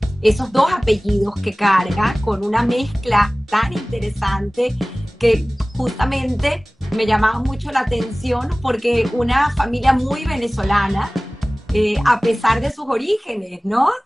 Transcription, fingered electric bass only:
0.03 F#1
0.30 F#1
0.71 muted fingered electric bass stroke
0.83 F#1
1.09 A#1
1.36 F#2
1.89 F#1
2.03 C2
2.15 C#2
2.56 B1
2.82 G#1
3.09 B1
3.21 C#2
3.63 B1
3.89 B1
4.00 B1
4.16 C2
4.27 C#2
4.69 B1
4.95 G#1
5.22 B1
5.33 C#2
5.75 B1
6.01 B1
6.13 E1
6.28 F1
6.39 F#1
6.81 F#1
7.07 E1
7.33 F#1
7.46 G#1
7.87 F#1
8.13 F#1
8.25 E1
8.40 F1
8.51 F#1
8.93 E1
9.19 E1
9.46 F#1
9.73 G#1
9.84 F#1
9.99 F#1
10.26 F#2
10.53 C2
10.64 C#2
10.91 C#2
11.33 muted fingered electric bass stroke
11.43 C#2
11.69 F2
11.96 C#3
12.50 C#2
12.65 C2

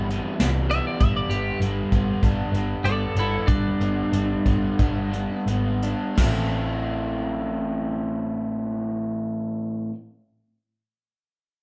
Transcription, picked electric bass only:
Already playing: G1
0.39 C2
1.00 G1
1.29 G1
1.60 G1
1.92 G1
2.23 G1
2.52 G1
2.84 G1
3.15 G1
3.48 G1
3.80 G1
4.12 G1
4.46 G1
4.79 G1
5.46 G#1
6.18 A1

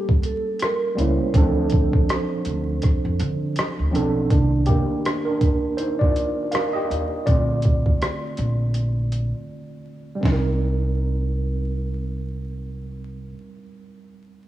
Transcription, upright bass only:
0.98 C#2
1.34 D2
2.46 D2
3.05 F2
3.20 D3
3.79 D2
3.94 B1
4.31 C2
6.91 D#2
7.27 A#1
8.39 A#1
10.23 C2

